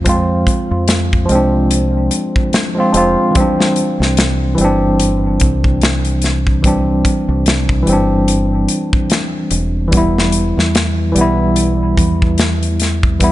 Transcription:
Already playing: fingered electric bass F2, tine electric piano C4 F4
0.04 tine electric piano F3 G#3 C4, kick, closed hi-hat
0.09 tine electric piano F4
0.47 kick, closed hi-hat
0.71 fingered electric bass F2
0.88 snare, closed hi-hat
1.13 kick
1.25 tine electric piano F3 G#3, closed hi-hat
1.30 fingered electric bass C2, tine electric piano C4
1.35 tine electric piano D4
1.71 closed hi-hat
2.11 closed hi-hat
2.36 kick
2.53 snare, closed hi-hat
2.75 tine electric piano F3 G#3 C4
2.80 tine electric piano F4
2.92 fingered electric bass F1, tine electric piano F3 G#3 C4, closed hi-hat
2.97 tine electric piano F4
3.31 tine electric piano E3 G3
3.35 tine electric piano C4, kick, closed hi-hat
3.40 tine electric piano D4
3.60 snare
3.76 closed hi-hat
4.00 fingered electric bass C2, snare
4.17 snare, closed hi-hat
4.55 tine electric piano E3 G3, closed hi-hat
4.59 fingered electric bass G1, tine electric piano C4
4.64 tine electric piano D4
5.00 closed hi-hat
5.40 fingered electric bass C2, kick, closed hi-hat
5.64 kick
5.81 snare, closed hi-hat
6.05 closed hi-hat
6.22 snare, closed hi-hat
6.47 kick
6.62 tine electric piano E3 G3 C4, kick, closed hi-hat
6.67 tine electric piano D4
7.05 kick, closed hi-hat
7.29 fingered electric bass C2
7.46 snare, closed hi-hat
7.69 kick
7.83 tine electric piano E3 G3
7.87 fingered electric bass G1, tine electric piano C4, closed hi-hat
7.93 tine electric piano D4
8.28 closed hi-hat
8.68 closed hi-hat
8.93 kick
9.10 snare, closed hi-hat
9.51 fingered electric bass E1, closed hi-hat
9.88 tine electric piano E3 G3
9.92 tine electric piano B3, kick, closed hi-hat
9.97 tine electric piano E4
10.18 snare
10.32 closed hi-hat
10.57 fingered electric bass E2, snare
10.75 snare, closed hi-hat
11.12 fingered electric bass B1, tine electric piano E3 G3
11.16 tine electric piano B3, closed hi-hat
11.21 tine electric piano E4
11.56 closed hi-hat
11.97 fingered electric bass E2, kick, closed hi-hat
12.22 kick
12.38 snare, closed hi-hat
12.63 closed hi-hat
12.80 snare, closed hi-hat
13.03 kick
13.19 tine electric piano E3 G3 B3, kick, closed hi-hat
13.24 tine electric piano E4

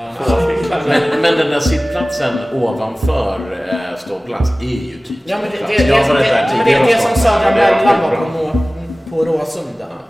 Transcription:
0.28 shakuhachi A#4, taiko, taiko high
0.45 taiko high
0.62 shakuhachi A4, taiko high
0.70 shakuhachi F4
0.76 shakuhachi A4
0.97 taiko high
1.15 taiko high
1.31 taiko high
1.49 taiko high
1.66 shakuhachi D5, taiko, taiko high
1.83 taiko high
2.00 taiko high
2.17 taiko high
2.34 taiko high
2.52 taiko high
2.69 taiko high
2.87 taiko high
3.03 taiko, taiko high
3.22 taiko high
3.38 taiko high
3.72 taiko high
3.90 taiko high
4.06 taiko high
4.24 taiko high
4.40 taiko, taiko high
4.58 taiko high
4.76 taiko high
4.93 taiko high
5.10 taiko high
5.27 taiko high
5.45 taiko high
5.61 taiko high
5.78 shakuhachi D5, taiko, taiko high
5.95 taiko high
6.13 shakuhachi E5, taiko high
6.47 shakuhachi A5, taiko high
6.65 taiko high
6.82 shakuhachi F5, taiko high
6.99 taiko high
7.16 taiko, taiko high
7.20 shakuhachi E5
7.34 taiko high
7.51 taiko high
7.67 taiko high
7.85 taiko high
8.02 taiko high
8.19 taiko high
8.37 taiko high
8.54 taiko, taiko high
8.72 taiko high
8.89 taiko high
9.06 taiko high
9.22 taiko high

